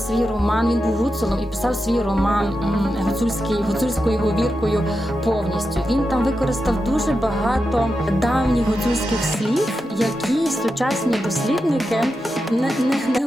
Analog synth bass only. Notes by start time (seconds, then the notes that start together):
Already playing: F#1
0.38 C#2
1.28 G#1
2.18 A1
3.97 C#2
5.76 A1
6.65 F#1
7.55 C#2
8.44 G#1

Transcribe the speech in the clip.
свій роман, він був гуцулом і писав свій роман гуцульський, гуцульською говіркою повністю. Він там використав дуже багато давніх гуцульських слів, які сучасні дослідники не не, не